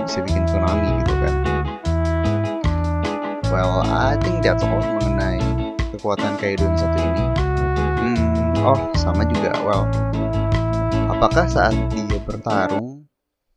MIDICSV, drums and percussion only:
0, 0, Header, 1, 2, 480
1, 0, Start_track
1, 0, Key_signature, 3, "major"
1, 0, Tempo, 788436
1, 167, Time_signature, 4, 2, 24, 8
1, 7788, End_track
2, 0, Start_track
2, 0, Title_t, "Drums"
2, 50, Note_on_c, 9, 42, 38
2, 111, Note_off_c, 9, 42, 0
2, 169, Note_on_c, 9, 42, 102
2, 230, Note_off_c, 9, 42, 0
2, 289, Note_on_c, 9, 42, 51
2, 350, Note_off_c, 9, 42, 0
2, 412, Note_on_c, 9, 42, 77
2, 473, Note_off_c, 9, 42, 0
2, 645, Note_on_c, 9, 36, 113
2, 656, Note_on_c, 9, 42, 85
2, 661, Note_on_c, 9, 37, 113
2, 706, Note_off_c, 9, 36, 0
2, 717, Note_off_c, 9, 42, 0
2, 722, Note_off_c, 9, 37, 0
2, 776, Note_on_c, 9, 42, 59
2, 837, Note_off_c, 9, 42, 0
2, 889, Note_on_c, 9, 42, 66
2, 950, Note_off_c, 9, 42, 0
2, 1127, Note_on_c, 9, 42, 84
2, 1188, Note_off_c, 9, 42, 0
2, 1249, Note_on_c, 9, 42, 56
2, 1310, Note_off_c, 9, 42, 0
2, 1372, Note_on_c, 9, 42, 74
2, 1433, Note_off_c, 9, 42, 0
2, 1492, Note_on_c, 9, 42, 38
2, 1553, Note_off_c, 9, 42, 0
2, 1607, Note_on_c, 9, 36, 112
2, 1611, Note_on_c, 9, 42, 77
2, 1615, Note_on_c, 9, 37, 104
2, 1668, Note_off_c, 9, 36, 0
2, 1672, Note_off_c, 9, 42, 0
2, 1676, Note_off_c, 9, 37, 0
2, 1730, Note_on_c, 9, 42, 45
2, 1791, Note_off_c, 9, 42, 0
2, 1854, Note_on_c, 9, 42, 86
2, 1857, Note_on_c, 9, 37, 71
2, 1915, Note_off_c, 9, 42, 0
2, 1918, Note_off_c, 9, 37, 0
2, 2093, Note_on_c, 9, 42, 97
2, 2154, Note_off_c, 9, 42, 0
2, 2213, Note_on_c, 9, 42, 49
2, 2274, Note_off_c, 9, 42, 0
2, 2339, Note_on_c, 9, 42, 80
2, 2399, Note_off_c, 9, 42, 0
2, 2565, Note_on_c, 9, 36, 106
2, 2577, Note_on_c, 9, 42, 92
2, 2582, Note_on_c, 9, 37, 120
2, 2626, Note_off_c, 9, 36, 0
2, 2638, Note_off_c, 9, 42, 0
2, 2643, Note_off_c, 9, 37, 0
2, 2694, Note_on_c, 9, 42, 59
2, 2755, Note_off_c, 9, 42, 0
2, 2807, Note_on_c, 9, 42, 74
2, 2868, Note_off_c, 9, 42, 0
2, 2933, Note_on_c, 9, 42, 39
2, 2994, Note_off_c, 9, 42, 0
2, 3047, Note_on_c, 9, 42, 87
2, 3108, Note_off_c, 9, 42, 0
2, 3168, Note_on_c, 9, 42, 56
2, 3228, Note_off_c, 9, 42, 0
2, 3292, Note_on_c, 9, 42, 71
2, 3353, Note_off_c, 9, 42, 0
2, 3525, Note_on_c, 9, 36, 104
2, 3525, Note_on_c, 9, 42, 78
2, 3529, Note_on_c, 9, 37, 99
2, 3585, Note_off_c, 9, 36, 0
2, 3586, Note_off_c, 9, 42, 0
2, 3590, Note_off_c, 9, 37, 0
2, 3646, Note_on_c, 9, 42, 46
2, 3707, Note_off_c, 9, 42, 0
2, 3768, Note_on_c, 9, 46, 60
2, 3770, Note_on_c, 9, 37, 69
2, 3828, Note_off_c, 9, 46, 0
2, 3831, Note_off_c, 9, 37, 0
2, 3886, Note_on_c, 9, 42, 38
2, 3947, Note_off_c, 9, 42, 0
2, 4004, Note_on_c, 9, 42, 93
2, 4065, Note_off_c, 9, 42, 0
2, 4126, Note_on_c, 9, 42, 51
2, 4187, Note_off_c, 9, 42, 0
2, 4249, Note_on_c, 9, 42, 69
2, 4310, Note_off_c, 9, 42, 0
2, 4364, Note_on_c, 9, 42, 35
2, 4425, Note_off_c, 9, 42, 0
2, 4482, Note_on_c, 9, 36, 107
2, 4489, Note_on_c, 9, 42, 89
2, 4494, Note_on_c, 9, 37, 118
2, 4543, Note_off_c, 9, 36, 0
2, 4550, Note_off_c, 9, 42, 0
2, 4555, Note_off_c, 9, 37, 0
2, 4608, Note_on_c, 9, 42, 60
2, 4669, Note_off_c, 9, 42, 0
2, 4726, Note_on_c, 9, 42, 71
2, 4787, Note_off_c, 9, 42, 0
2, 4851, Note_on_c, 9, 42, 36
2, 4912, Note_off_c, 9, 42, 0
2, 4966, Note_on_c, 9, 42, 84
2, 5027, Note_off_c, 9, 42, 0
2, 5085, Note_on_c, 9, 42, 56
2, 5146, Note_off_c, 9, 42, 0
2, 5210, Note_on_c, 9, 42, 67
2, 5271, Note_off_c, 9, 42, 0
2, 5326, Note_on_c, 9, 42, 40
2, 5387, Note_off_c, 9, 42, 0
2, 5445, Note_on_c, 9, 36, 122
2, 5445, Note_on_c, 9, 42, 83
2, 5449, Note_on_c, 9, 37, 97
2, 5506, Note_off_c, 9, 36, 0
2, 5506, Note_off_c, 9, 42, 0
2, 5510, Note_off_c, 9, 37, 0
2, 5567, Note_on_c, 9, 42, 48
2, 5628, Note_off_c, 9, 42, 0
2, 5688, Note_on_c, 9, 42, 89
2, 5691, Note_on_c, 9, 37, 68
2, 5749, Note_off_c, 9, 42, 0
2, 5752, Note_off_c, 9, 37, 0
2, 5809, Note_on_c, 9, 37, 86
2, 5870, Note_off_c, 9, 37, 0
2, 5923, Note_on_c, 9, 42, 95
2, 5984, Note_off_c, 9, 42, 0
2, 6045, Note_on_c, 9, 42, 53
2, 6106, Note_off_c, 9, 42, 0
2, 6169, Note_on_c, 9, 42, 80
2, 6230, Note_off_c, 9, 42, 0
2, 6289, Note_on_c, 9, 42, 37
2, 6350, Note_off_c, 9, 42, 0
2, 6404, Note_on_c, 9, 36, 97
2, 6415, Note_on_c, 9, 42, 89
2, 6419, Note_on_c, 9, 37, 117
2, 6465, Note_off_c, 9, 36, 0
2, 6475, Note_off_c, 9, 42, 0
2, 6480, Note_off_c, 9, 37, 0
2, 6532, Note_on_c, 9, 42, 58
2, 6593, Note_off_c, 9, 42, 0
2, 6645, Note_on_c, 9, 42, 70
2, 6706, Note_off_c, 9, 42, 0
2, 6886, Note_on_c, 9, 42, 94
2, 6947, Note_off_c, 9, 42, 0
2, 7005, Note_on_c, 9, 42, 53
2, 7066, Note_off_c, 9, 42, 0
2, 7129, Note_on_c, 9, 42, 69
2, 7190, Note_off_c, 9, 42, 0
2, 7246, Note_on_c, 9, 42, 36
2, 7307, Note_off_c, 9, 42, 0
2, 7365, Note_on_c, 9, 36, 108
2, 7367, Note_on_c, 9, 42, 85
2, 7371, Note_on_c, 9, 37, 93
2, 7426, Note_off_c, 9, 36, 0
2, 7428, Note_off_c, 9, 42, 0
2, 7432, Note_off_c, 9, 37, 0
2, 7488, Note_on_c, 9, 42, 45
2, 7549, Note_off_c, 9, 42, 0
2, 7610, Note_on_c, 9, 42, 79
2, 7671, Note_off_c, 9, 42, 0
2, 7726, Note_on_c, 9, 42, 41
2, 7787, Note_off_c, 9, 42, 0
2, 7788, End_track
0, 0, End_of_file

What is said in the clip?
bisa bikin tsunami gitu kan Well, I think that's all mengenai kekuatan Kaido yang satu ini. Hmm, oh, sama juga. Well, apakah saat dia bertarung,